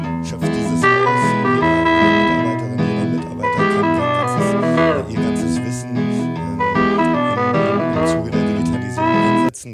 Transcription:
0.04 steel-string acoustic guitar E2
0.41 steel-string acoustic guitar E3 G#3 B3 E4
0.65 steel-string acoustic guitar B3 E4
0.81 steel-string acoustic guitar B2, tenor saxophone G4
1.06 tenor saxophone B4
1.21 steel-string acoustic guitar E3 G#3 B3 E4
1.43 steel-string acoustic guitar B3 E4, tenor saxophone G4
1.60 steel-string acoustic guitar E2, tenor saxophone E4
1.85 tenor saxophone E4
2.00 steel-string acoustic guitar E3 G#3 B3 E4
2.23 steel-string acoustic guitar B3 E4
2.39 steel-string acoustic guitar B2
2.78 steel-string acoustic guitar E3 G#3 B3 E4
3.01 steel-string acoustic guitar B3 E4
3.17 steel-string acoustic guitar E2
3.43 tenor saxophone B4
3.57 steel-string acoustic guitar E3 G#3 B3 E4, tenor saxophone G4
3.80 steel-string acoustic guitar B3 E4, tenor saxophone E4
3.96 steel-string acoustic guitar B2, tenor saxophone D4
4.23 tenor saxophone B3
4.36 steel-string acoustic guitar E3 G#3 B3 E4, tenor saxophone G3
4.59 tenor saxophone E3, steel-string acoustic guitar B3 E4
4.75 steel-string acoustic guitar E2, tenor saxophone E3
5.15 steel-string acoustic guitar E3 G#3 B3 E4
5.39 steel-string acoustic guitar B3 E4
5.56 steel-string acoustic guitar B2
5.95 steel-string acoustic guitar E3 G#3 B3 E4
6.19 steel-string acoustic guitar B3 E4
6.36 steel-string acoustic guitar E2
6.60 tenor saxophone B4
6.74 steel-string acoustic guitar E3 G#3 B3 E4, tenor saxophone G4
6.98 steel-string acoustic guitar B3 E4, tenor saxophone E4
7.14 steel-string acoustic guitar B2, tenor saxophone D4
7.37 tenor saxophone B3
7.54 steel-string acoustic guitar E3 G#3 B3 E4, tenor saxophone G3
7.77 tenor saxophone E3, steel-string acoustic guitar B3 E4
7.93 steel-string acoustic guitar E2, tenor saxophone E3
8.32 steel-string acoustic guitar E3 G#3 B3 E4
8.55 steel-string acoustic guitar B3 E4
8.73 steel-string acoustic guitar B2
8.97 tenor saxophone E4
9.12 steel-string acoustic guitar E3 G#3 B3 E4
9.35 steel-string acoustic guitar B3 E4

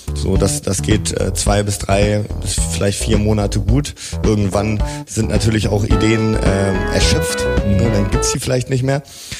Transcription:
0.08 analog synth bass D2, closed hi-hat
0.24 closed hi-hat
0.36 analog synth bass D3, kick, closed hi-hat
0.51 closed hi-hat
0.63 closed hi-hat
0.78 analog synth bass D2, closed hi-hat
0.91 analog synth bass E2, kick, snare, clap
1.07 closed hi-hat
1.19 analog synth bass E1, closed hi-hat
1.35 closed hi-hat
1.46 analog synth bass F#1, kick, closed hi-hat
1.62 closed hi-hat
1.75 closed hi-hat
1.90 analog synth bass A1, closed hi-hat
2.02 kick, snare, clap
2.18 closed hi-hat
2.30 analog synth bass E1, closed hi-hat
2.46 closed hi-hat
2.58 analog synth bass E2, kick, closed hi-hat
2.73 closed hi-hat
2.85 closed hi-hat
3.00 analog synth bass B1, closed hi-hat
3.13 analog synth bass C#2, kick, snare, clap
3.29 closed hi-hat
3.41 analog synth bass G#1, closed hi-hat
3.56 closed hi-hat
3.68 analog synth bass A1, kick, closed hi-hat
3.84 closed hi-hat
3.96 closed hi-hat
4.12 analog synth bass E2, closed hi-hat
4.24 kick, snare, clap
4.40 closed hi-hat
4.52 analog synth bass D2, closed hi-hat
4.68 closed hi-hat
4.80 analog synth bass D3, kick, closed hi-hat
4.95 closed hi-hat
5.07 closed hi-hat
5.22 analog synth bass D2, closed hi-hat
5.35 analog synth bass E2, kick, snare, clap
5.50 closed hi-hat
5.63 analog synth bass E1, closed hi-hat
5.78 closed hi-hat
5.90 analog synth bass F#1, analog polysynth G#3 C#4 E4 F#4 A4, alto saxophone A4, kick, closed hi-hat
6.06 closed hi-hat
6.18 closed hi-hat
6.34 analog synth bass A1, closed hi-hat
6.46 analog polysynth G#3 C#4 E4 F#4 A4, alto saxophone G#4, kick, snare, clap
6.62 closed hi-hat
6.74 analog synth bass E1, analog polysynth G#3 C#4 E4 F#4 B4, closed hi-hat
6.90 closed hi-hat
7.02 analog synth bass E2, alto saxophone B4, kick, closed hi-hat
7.17 closed hi-hat
7.29 analog polysynth G#3 C#4 E4 F#4 B4, closed hi-hat
7.44 analog synth bass B1, closed hi-hat
7.57 analog synth bass C#2, alto saxophone C#5, kick, snare, clap
7.72 analog polysynth F#4 B4, closed hi-hat
7.84 analog synth bass G#1, analog polysynth G#3 C#4 E4 F#4 B4, closed hi-hat
8.01 closed hi-hat
8.13 analog synth bass A1, alto saxophone A4, kick, closed hi-hat
8.29 closed hi-hat

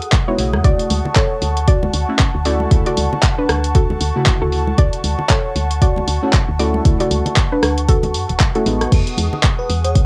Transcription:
Already playing: analog synth pad G#4 F#5 D#6
0.02 closed hi-hat
0.12 kick, clap, closed hi-hat, high conga
0.28 synth stab G#3 B3 D#4 F#4, synth pluck E4 C#5
0.38 fm bass B1, synth stab C#3 A3 E4 F#4, open hi-hat
0.53 fm bass E2, cross-stick, high conga
0.64 fm bass D2, synth pluck F#4 D5, analog synth pad A5 C#6, kick, closed hi-hat
0.80 closed hi-hat
0.90 fm bass D2, open hi-hat, high conga
1.05 low conga
1.16 synth pluck A4 C#5, kick, clap, closed hi-hat
1.42 fm bass D2, open hi-hat, high conga
1.57 closed hi-hat
1.68 synth pluck F#4 D5, kick, closed hi-hat
1.83 high conga, low conga
1.94 fm bass D2, open hi-hat
2.09 synth stab A3 C#4 E4 F#4
2.19 kick, clap, closed hi-hat, high conga
2.35 fm bass D2
2.45 synth stab A3 C#4 E4 A4, synth pluck F#4 D5, open hi-hat
2.60 high conga
2.71 fm bass D2, synth stab C#3 A3 E4 A4, kick, closed hi-hat
2.86 synth pluck F#4 D5, closed hi-hat
2.97 fm bass D2, open hi-hat, high conga
3.13 low conga
3.23 kick, clap, closed hi-hat
3.38 synth pluck D4 B4
3.49 fm bass D2, cross-stick, open hi-hat, high conga
3.64 closed hi-hat
3.75 synth pluck F#4 A4, kick, closed hi-hat
3.90 high conga, low conga
4.00 fm bass D2, open hi-hat
4.15 synth stab C#3 A3 E4 F#4
4.26 kick, clap, closed hi-hat, high conga
4.42 fm bass D2, synth pluck F#4 A4
4.52 open hi-hat
4.67 high conga
4.78 fm bass D2, synth pluck F#4 D5, kick, closed hi-hat
4.93 closed hi-hat
5.04 fm bass D2, open hi-hat, high conga
5.19 low conga
5.29 synth pluck A4 C#5, kick, clap, closed hi-hat
5.56 fm bass D2, open hi-hat, high conga
5.71 closed hi-hat
5.82 synth pluck F#4 D5, kick, closed hi-hat
5.96 high conga, low conga
6.08 fm bass D2, open hi-hat
6.22 synth stab A3 C#4 E4 F#4
6.33 kick, clap, closed hi-hat, high conga
6.48 fm bass D2
6.59 synth stab A3 C#4 E4 A4, synth pluck F#4 D5, open hi-hat
6.74 high conga
6.85 fm bass D2, synth stab C#3 A3 E4 A4, kick, closed hi-hat
7.00 synth pluck F#4 D5, closed hi-hat
7.11 fm bass D2, open hi-hat, high conga
7.26 closed hi-hat, low conga
7.36 kick, clap, closed hi-hat
7.52 synth pluck D4 B4
7.63 fm bass D2, cross-stick, open hi-hat, high conga
7.78 closed hi-hat
7.89 synth pluck F#4 A4, kick, closed hi-hat
8.03 closed hi-hat, high conga, low conga
8.14 fm bass F#2, open hi-hat
8.29 fm bass D1, closed hi-hat
8.40 kick, clap, closed hi-hat, high conga
8.55 synth stab A3 C#4 E4 F#4, synth pluck F#4 A4, closed hi-hat
8.66 fm bass A1, synth stab G#3 B3 D#4 F#4, open hi-hat
8.81 cross-stick, closed hi-hat, high conga
8.92 fm bass E2, analog synth pad G#4 F#5 D#6, kick, closed hi-hat, crash
9.07 closed hi-hat
9.17 fm bass E2, open hi-hat, high conga
9.33 low conga
9.43 kick, clap, closed hi-hat
9.59 fm electric piano B4
9.70 fm bass E2, open hi-hat, high conga
9.85 fm electric piano C#5, closed hi-hat
9.96 kick, closed hi-hat

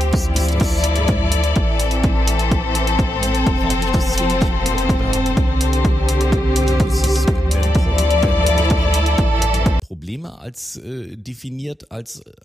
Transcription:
Already playing: sub bass D2, string section F3 C4 G4 C5
0.01 closed hi-hat
0.13 string section E4, kick, closed hi-hat
0.27 string section D5
0.36 closed hi-hat
0.48 closed hi-hat
0.53 string section A4
0.60 kick, closed hi-hat
0.84 closed hi-hat
0.96 closed hi-hat
1.08 kick, closed hi-hat
1.32 closed hi-hat
1.44 closed hi-hat
1.56 sub bass A1, string section E3, kick, closed hi-hat
1.74 string section C4
1.80 closed hi-hat
1.91 string section C5, closed hi-hat
2.04 kick, closed hi-hat
2.27 closed hi-hat
2.39 closed hi-hat
2.51 kick, closed hi-hat
2.75 closed hi-hat
2.87 closed hi-hat
2.99 kick, closed hi-hat
3.23 closed hi-hat
3.35 closed hi-hat
3.46 sub bass F1, string section F3, kick, closed hi-hat
3.70 closed hi-hat
3.82 closed hi-hat
3.94 kick, closed hi-hat
4.18 closed hi-hat
4.30 closed hi-hat
4.42 kick, closed hi-hat
4.66 closed hi-hat
4.78 closed hi-hat
4.89 kick, closed hi-hat
5.13 closed hi-hat
5.26 closed hi-hat
5.36 sub bass C2, string section D3, kick, closed hi-hat
5.55 string section G4
5.61 closed hi-hat
5.73 closed hi-hat
5.85 kick, closed hi-hat
6.09 closed hi-hat
6.21 closed hi-hat
6.32 kick, closed hi-hat
6.56 closed hi-hat
6.68 closed hi-hat
6.80 kick, closed hi-hat
7.04 closed hi-hat
7.16 closed hi-hat
7.28 sub bass D2, string section F3, kick, closed hi-hat
7.50 string section D5, closed hi-hat
7.58 string section A4
7.63 closed hi-hat
7.75 kick, closed hi-hat
7.79 string section E4
7.98 closed hi-hat
8.11 closed hi-hat
8.23 kick, closed hi-hat
8.46 closed hi-hat
8.58 closed hi-hat
8.70 kick, closed hi-hat
8.94 closed hi-hat
9.06 closed hi-hat
9.18 sub bass A1, string section E3, kick, closed hi-hat
9.42 closed hi-hat
9.54 string section C4, closed hi-hat
9.64 string section C5, kick, closed hi-hat

